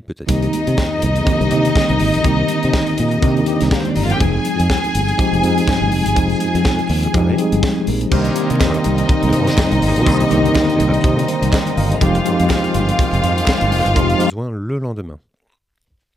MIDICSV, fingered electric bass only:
0, 0, Header, 1, 2, 480
1, 0, Start_track
1, 0, Key_signature, -3, "minor"
1, 0, Tempo, 488202
1, 284, Time_signature, 4, 2, 24, 8
1, 14059, End_track
2, 0, Start_track
2, 0, Title_t, "Fingered electric bass"
2, 0, Program_c, 0, 33
2, 287, Note_on_c, 0, 36, 91
2, 451, Note_off_c, 0, 36, 0
2, 664, Note_on_c, 0, 48, 83
2, 736, Note_off_c, 0, 48, 0
2, 1013, Note_on_c, 0, 36, 78
2, 1176, Note_off_c, 0, 36, 0
2, 1385, Note_on_c, 0, 36, 83
2, 1457, Note_off_c, 0, 36, 0
2, 1497, Note_on_c, 0, 48, 83
2, 1660, Note_off_c, 0, 48, 0
2, 1868, Note_on_c, 0, 36, 91
2, 1940, Note_off_c, 0, 36, 0
2, 1975, Note_on_c, 0, 32, 88
2, 2066, Note_off_c, 0, 32, 0
2, 2117, Note_on_c, 0, 34, 61
2, 2186, Note_off_c, 0, 34, 0
2, 2209, Note_on_c, 0, 36, 93
2, 2376, Note_off_c, 0, 36, 0
2, 2600, Note_on_c, 0, 48, 83
2, 2669, Note_off_c, 0, 48, 0
2, 2944, Note_on_c, 0, 46, 81
2, 3107, Note_off_c, 0, 46, 0
2, 3176, Note_on_c, 0, 48, 93
2, 3341, Note_off_c, 0, 48, 0
2, 3558, Note_on_c, 0, 36, 80
2, 3629, Note_off_c, 0, 36, 0
2, 3901, Note_on_c, 0, 31, 84
2, 4065, Note_off_c, 0, 31, 0
2, 4141, Note_on_c, 0, 29, 97
2, 4305, Note_off_c, 0, 29, 0
2, 4519, Note_on_c, 0, 41, 83
2, 4590, Note_off_c, 0, 41, 0
2, 4868, Note_on_c, 0, 31, 78
2, 5030, Note_off_c, 0, 31, 0
2, 5240, Note_on_c, 0, 29, 84
2, 5310, Note_off_c, 0, 29, 0
2, 5340, Note_on_c, 0, 41, 84
2, 5505, Note_off_c, 0, 41, 0
2, 5720, Note_on_c, 0, 31, 93
2, 5826, Note_off_c, 0, 31, 0
2, 5826, Note_on_c, 0, 29, 94
2, 5916, Note_off_c, 0, 29, 0
2, 5963, Note_on_c, 0, 31, 66
2, 6063, Note_off_c, 0, 31, 0
2, 6063, Note_on_c, 0, 29, 100
2, 6227, Note_off_c, 0, 29, 0
2, 6440, Note_on_c, 0, 41, 90
2, 6510, Note_off_c, 0, 41, 0
2, 6781, Note_on_c, 0, 39, 88
2, 6945, Note_off_c, 0, 39, 0
2, 7025, Note_on_c, 0, 41, 94
2, 7188, Note_off_c, 0, 41, 0
2, 7399, Note_on_c, 0, 31, 82
2, 7470, Note_off_c, 0, 31, 0
2, 7749, Note_on_c, 0, 34, 94
2, 7910, Note_off_c, 0, 34, 0
2, 7985, Note_on_c, 0, 36, 105
2, 8147, Note_off_c, 0, 36, 0
2, 8364, Note_on_c, 0, 48, 81
2, 8432, Note_off_c, 0, 48, 0
2, 8713, Note_on_c, 0, 36, 88
2, 8872, Note_off_c, 0, 36, 0
2, 9080, Note_on_c, 0, 36, 92
2, 9149, Note_off_c, 0, 36, 0
2, 9180, Note_on_c, 0, 48, 90
2, 9343, Note_off_c, 0, 48, 0
2, 9559, Note_on_c, 0, 36, 91
2, 9628, Note_off_c, 0, 36, 0
2, 9658, Note_on_c, 0, 32, 101
2, 9749, Note_off_c, 0, 32, 0
2, 9794, Note_on_c, 0, 34, 71
2, 9864, Note_off_c, 0, 34, 0
2, 9899, Note_on_c, 0, 36, 116
2, 10061, Note_off_c, 0, 36, 0
2, 10142, Note_on_c, 0, 36, 84
2, 10303, Note_off_c, 0, 36, 0
2, 10623, Note_on_c, 0, 36, 85
2, 10783, Note_off_c, 0, 36, 0
2, 10856, Note_on_c, 0, 48, 95
2, 11019, Note_off_c, 0, 48, 0
2, 11230, Note_on_c, 0, 36, 87
2, 11300, Note_off_c, 0, 36, 0
2, 11578, Note_on_c, 0, 31, 95
2, 11739, Note_off_c, 0, 31, 0
2, 11816, Note_on_c, 0, 29, 108
2, 11978, Note_off_c, 0, 29, 0
2, 12192, Note_on_c, 0, 41, 87
2, 12260, Note_off_c, 0, 41, 0
2, 12536, Note_on_c, 0, 31, 83
2, 12696, Note_off_c, 0, 31, 0
2, 12908, Note_on_c, 0, 29, 88
2, 12977, Note_off_c, 0, 29, 0
2, 13010, Note_on_c, 0, 41, 99
2, 13172, Note_off_c, 0, 41, 0
2, 13391, Note_on_c, 0, 31, 96
2, 13499, Note_off_c, 0, 31, 0
2, 13499, Note_on_c, 0, 29, 97
2, 13585, Note_off_c, 0, 29, 0
2, 13627, Note_on_c, 0, 31, 79
2, 13732, Note_off_c, 0, 31, 0
2, 13732, Note_on_c, 0, 29, 94
2, 13892, Note_off_c, 0, 29, 0
2, 14059, End_track
0, 0, End_of_file